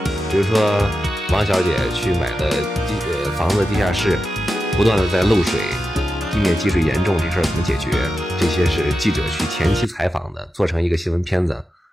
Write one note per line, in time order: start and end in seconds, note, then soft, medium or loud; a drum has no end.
0.00 0.10 G#3 medium
0.00 0.10 C#4 medium
0.00 0.10 F#4 medium
0.05 0.33 D#2 loud
0.05 1.77 F#3 medium
0.05 0.49 F#3 medium
0.05 0.49 A#3 medium
0.05 0.50 D#4 medium
0.05 0.17 A#4 loud
0.05 3.71 A#4 medium
0.05 0.50 A#4 medium
0.05 1.76 F#5 medium
0.05 1.76 D#6 medium
0.05 kick loud
0.05 closed hi-hat loud
0.05 crash medium
0.18 closed hi-hat medium
0.30 0.78 A#3 medium
0.30 1.06 G#4 loud
0.30 closed hi-hat medium
0.43 0.52 F#2 medium
0.43 closed hi-hat medium
0.54 1.42 F#3 medium
0.54 1.42 A#3 medium
0.54 1.27 D#4 medium
0.54 1.42 D#4 medium
0.54 1.42 A#4 medium
0.54 snare loud
0.54 closed hi-hat medium
0.54 tambourine medium
0.67 closed hi-hat medium
0.79 1.08 D#2 medium
0.79 1.53 A#3 medium
0.79 kick medium
0.79 closed hi-hat medium
0.92 closed hi-hat medium
1.04 1.83 F#4 medium
1.04 1.54 F#4 loud
1.04 kick medium
1.04 closed hi-hat medium
1.17 closed hi-hat soft
1.28 1.47 D#2 loud
1.28 1.83 D#4 medium
1.28 kick medium
1.28 closed hi-hat medium
1.41 closed hi-hat medium
1.53 1.83 A#3 medium
1.53 2.02 F4 medium
1.53 snare loud
1.53 closed hi-hat loud
1.53 tambourine medium
1.66 closed hi-hat medium
1.77 1.96 A#1 medium
1.77 2.43 F3 medium
1.77 2.01 F3 medium
1.77 2.43 A#3 medium
1.77 1.84 B3 medium
1.77 2.43 A#4 medium
1.77 3.73 F5 medium
1.77 3.73 D6 medium
1.77 kick loud
1.77 open hi-hat medium
1.84 2.46 D4 medium
1.91 closed hi-hat medium
2.02 2.30 A#1 loud
2.02 2.25 F3 medium
2.02 2.29 F4 loud
2.02 closed hi-hat loud
2.14 closed hi-hat medium
2.26 2.75 F3 medium
2.26 2.79 D4 medium
2.26 closed hi-hat medium
2.39 2.49 G#1 medium
2.39 kick medium
2.39 closed hi-hat medium
2.51 3.38 F3 medium
2.51 3.39 A#3 medium
2.51 3.24 A#3 medium
2.51 3.39 D4 medium
2.51 3.39 A#4 medium
2.51 snare loud
2.51 closed hi-hat loud
2.51 tambourine medium
2.64 closed hi-hat medium
2.76 3.04 A#1 medium
2.76 3.49 F3 medium
2.76 3.02 D#4 medium
2.76 kick loud
2.76 closed hi-hat medium
2.88 closed hi-hat medium
3.01 3.80 D4 medium
3.01 3.28 F4 loud
3.01 closed hi-hat medium
3.13 closed hi-hat soft
3.25 3.44 D2 medium
3.25 3.80 A#3 medium
3.25 3.75 D4 medium
3.25 closed hi-hat medium
3.37 closed hi-hat medium
3.50 3.68 A#1 loud
3.50 3.74 F3 medium
3.50 snare loud
3.50 closed hi-hat loud
3.50 tambourine medium
3.62 closed hi-hat medium
3.74 4.21 G#1 loud
3.74 4.40 F#3 medium
3.74 3.98 F#3 medium
3.74 4.40 B3 medium
3.74 4.40 D#4 medium
3.74 5.94 G#4 medium
3.74 4.40 G#4 medium
3.74 5.94 G#5 medium
3.74 5.94 B5 medium
3.74 kick loud
3.74 open hi-hat medium
3.87 closed hi-hat medium
3.99 4.23 F#3 medium
3.99 4.26 A#4 loud
3.99 closed hi-hat loud
4.11 closed hi-hat medium
4.24 4.72 F#3 medium
4.24 5.00 G#4 loud
4.24 closed hi-hat medium
4.36 4.45 G#1 medium
4.36 closed hi-hat medium
4.48 5.35 F#3 medium
4.48 5.35 B3 medium
4.48 5.21 B3 medium
4.48 5.35 D#4 medium
4.48 4.54 G4 medium
4.48 snare loud
4.48 closed hi-hat loud
4.48 tambourine medium
4.55 5.39 G#4 medium
4.60 closed hi-hat medium
4.73 5.01 A#1 medium
4.73 5.45 F#3 medium
4.73 kick loud
4.73 closed hi-hat medium
4.85 closed hi-hat medium
4.98 6.24 D#4 medium
4.98 5.47 F#4 loud
4.98 kick medium
4.98 closed hi-hat loud
5.10 closed hi-hat medium
5.22 5.41 G#1 medium
5.22 5.70 B3 medium
5.22 kick medium
5.22 closed hi-hat medium
5.34 closed hi-hat medium
5.46 5.95 F#3 medium
5.46 5.93 F4 loud
5.46 snare loud
5.46 closed hi-hat loud
5.46 tambourine medium
5.59 closed hi-hat medium
5.71 5.90 B1 loud
5.71 6.01 B3 medium
5.71 open hi-hat medium
5.84 closed hi-hat medium
5.95 6.24 C#2 loud
5.95 6.39 F3 medium
5.95 6.19 F3 medium
5.95 6.39 C#4 medium
5.95 6.39 D#4 medium
5.95 6.20 F4 loud
5.95 6.40 G#4 medium
5.95 7.91 C#5 medium
5.95 7.91 F5 medium
5.95 9.61 D#6 medium
5.95 kick loud
5.95 closed hi-hat loud
6.08 closed hi-hat medium
6.21 6.68 F3 medium
6.21 6.66 D#4 loud
6.21 closed hi-hat medium
6.33 6.42 G#1 medium
6.33 kick medium
6.33 closed hi-hat medium
6.45 7.32 F3 medium
6.45 7.17 G#3 medium
6.45 7.32 C#4 medium
6.45 7.32 D#4 medium
6.45 7.33 G#4 medium
6.45 snare loud
6.45 closed hi-hat loud
6.45 tambourine medium
6.57 closed hi-hat medium
6.65 6.73 A#4 medium
6.69 6.97 G#1 medium
6.69 7.42 F3 medium
6.69 6.98 G#4 medium
6.69 kick loud
6.69 closed hi-hat medium
6.82 closed hi-hat medium
6.94 7.97 D#4 medium
6.94 7.20 F4 medium
6.94 closed hi-hat loud
7.07 closed hi-hat soft
7.18 7.37 F1 loud
7.18 7.67 G#3 medium
7.18 7.66 F4 medium
7.18 closed hi-hat medium
7.31 closed hi-hat medium
7.43 7.62 G#1 loud
7.43 7.92 F3 medium
7.43 snare loud
7.43 closed hi-hat loud
7.43 tambourine medium
7.56 closed hi-hat medium
7.68 7.87 C#2 medium
7.68 7.97 G#3 medium
7.68 kick medium
7.68 open hi-hat medium
7.80 closed hi-hat medium
7.92 8.20 D#2 loud
7.92 8.36 F#3 medium
7.92 8.16 F#3 medium
7.92 8.36 A#3 medium
7.92 8.36 D#4 medium
7.92 7.99 A4 medium
7.92 8.19 A#4 loud
7.92 9.85 A#4 medium
7.92 9.64 F#5 medium
7.92 kick loud
7.92 closed hi-hat loud
7.99 8.39 A#4 medium
8.05 closed hi-hat medium
8.17 8.65 F#3 medium
8.17 8.94 G#4 loud
8.17 closed hi-hat medium
8.30 8.39 F#2 medium
8.30 closed hi-hat medium
8.42 9.29 F#3 medium
8.42 9.15 A#3 medium
8.42 9.29 A#3 medium
8.42 9.29 D#4 medium
8.42 9.30 A#4 medium
8.42 snare loud
8.42 closed hi-hat loud
8.42 tambourine medium
8.54 closed hi-hat medium
8.66 8.94 D#2 loud
8.66 9.39 F#3 medium
8.66 kick medium
8.66 closed hi-hat medium
8.78 closed hi-hat medium
8.91 9.70 D#4 medium
8.91 9.43 F#4 loud
8.91 kick medium
8.91 closed hi-hat medium
9.03 closed hi-hat soft
9.15 9.34 D#2 loud
9.15 9.70 A#3 medium
9.15 kick medium
9.15 closed hi-hat medium
9.27 closed hi-hat medium
9.39 9.65 F#3 medium
9.39 9.85 F4 loud
9.39 snare loud
9.39 closed hi-hat loud
9.39 tambourine medium
9.52 closed hi-hat medium
9.65 9.83 A#1 medium
9.65 9.85 F3 medium
9.65 9.85 A#3 medium
9.65 9.85 D4 medium
9.65 9.85 A#4 medium
9.65 9.85 F5 medium
9.65 9.85 D6 medium
9.65 kick loud
9.65 open hi-hat medium
9.77 closed hi-hat medium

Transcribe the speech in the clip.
比如说王小姐去买的地呃房子地下室不断的在漏水，地面积水严重，这事儿怎么解决？这些是记者去前期采访的，做成一个新闻片子，